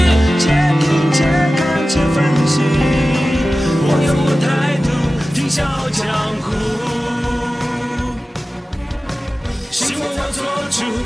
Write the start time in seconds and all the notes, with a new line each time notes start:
Already playing: D2 C4
0.06 A3
0.28 F3
0.48 D3
0.70 E3
0.90 G3
1.12 C4
1.54 C4
1.76 G3
1.96 E3
2.17 D3
2.39 E3
2.60 G3
2.81 C4
3.23 C4
3.45 G3
3.66 E3
3.81 D3
3.85 F3 A3
3.93 C4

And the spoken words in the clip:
且听且看且分析。我有我态度，听笑江湖。希望我做主，